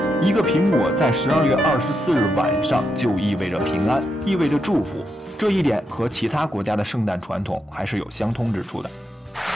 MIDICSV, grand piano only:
0, 0, Header, 1, 2, 480
1, 0, Start_track
1, 0, Key_signature, -3, "major"
1, 0, Tempo, 571973
1, 1093, Time_signature, 4, 2, 24, 8
1, 7800, End_track
2, 0, Start_track
2, 0, Title_t, "Grand piano"
2, 0, Program_c, 0, 0
2, 0, Control_c, 0, 64, 127
2, 0, Note_on_c, 0, 51, 47
2, 0, Note_on_c, 0, 55, 43
2, 0, Note_on_c, 0, 58, 55
2, 0, Note_on_c, 0, 60, 63
2, 0, Note_on_c, 0, 62, 70
2, 0, Note_on_c, 0, 63, 65
2, 0, Note_on_c, 0, 72, 80
2, 0, Note_on_c, 0, 74, 82
2, 0, Note_on_c, 0, 75, 96
2, 343, Note_off_c, 0, 60, 0
2, 365, Note_on_c, 0, 70, 71
2, 368, Note_off_c, 0, 58, 0
2, 380, Note_on_c, 0, 58, 55
2, 381, Note_off_c, 0, 72, 0
2, 600, Note_off_c, 0, 58, 0
2, 606, Note_on_c, 0, 72, 68
2, 616, Note_off_c, 0, 70, 0
2, 623, Note_on_c, 0, 60, 56
2, 841, Note_off_c, 0, 60, 0
2, 846, Note_on_c, 0, 70, 73
2, 856, Note_off_c, 0, 72, 0
2, 860, Note_on_c, 0, 58, 58
2, 1056, Note_off_c, 0, 51, 0
2, 1058, Note_off_c, 0, 55, 0
2, 1072, Note_off_c, 0, 70, 0
2, 1079, Note_off_c, 0, 58, 0
2, 1088, Note_off_c, 0, 75, 0
2, 1088, Note_on_c, 0, 75, 86
2, 1091, Note_on_c, 0, 48, 46
2, 1096, Note_on_c, 0, 55, 45
2, 1102, Note_off_c, 0, 63, 0
2, 1102, Note_on_c, 0, 63, 67
2, 1105, Control_c, 0, 64, 0
2, 1107, Note_off_c, 0, 62, 0
2, 1112, Note_off_c, 0, 74, 0
2, 1240, Control_c, 0, 64, 127
2, 1322, Note_off_c, 0, 63, 0
2, 1326, Note_on_c, 0, 74, 90
2, 1338, Note_off_c, 0, 75, 0
2, 1342, Note_on_c, 0, 62, 56
2, 1411, Note_off_c, 0, 48, 0
2, 1413, Note_off_c, 0, 55, 0
2, 1784, Note_off_c, 0, 62, 0
2, 1798, Note_off_c, 0, 74, 0
2, 1811, Note_on_c, 0, 74, 76
2, 1825, Note_on_c, 0, 62, 56
2, 2042, Note_off_c, 0, 62, 0
2, 2049, Note_on_c, 0, 75, 69
2, 2059, Note_off_c, 0, 74, 0
2, 2061, Note_on_c, 0, 63, 59
2, 2287, Note_off_c, 0, 63, 0
2, 2290, Note_on_c, 0, 48, 36
2, 2294, Note_on_c, 0, 55, 30
2, 2300, Note_on_c, 0, 63, 38
2, 2507, Note_off_c, 0, 48, 0
2, 2509, Note_off_c, 0, 55, 0
2, 2513, Note_off_c, 0, 63, 0
2, 2737, Note_off_c, 0, 75, 0
2, 2998, Note_on_c, 0, 63, 60
2, 3012, Note_on_c, 0, 67, 52
2, 3016, Note_on_c, 0, 39, 55
2, 3022, Note_on_c, 0, 70, 57
2, 3023, Control_c, 0, 64, 0
2, 3034, Note_on_c, 0, 75, 65
2, 3172, Control_c, 0, 64, 127
2, 5967, Note_off_c, 0, 63, 0
2, 5981, Note_off_c, 0, 67, 0
2, 5986, Note_off_c, 0, 39, 0
2, 5991, Note_off_c, 0, 70, 0
2, 6003, Note_off_c, 0, 75, 0
2, 7042, Control_c, 0, 64, 0
2, 7800, End_track
0, 0, End_of_file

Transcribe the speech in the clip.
一个苹果在十二月二十四日晚上就意味着平安，意味着祝福。这一点和其他国家的圣诞传统还是有相通之处的。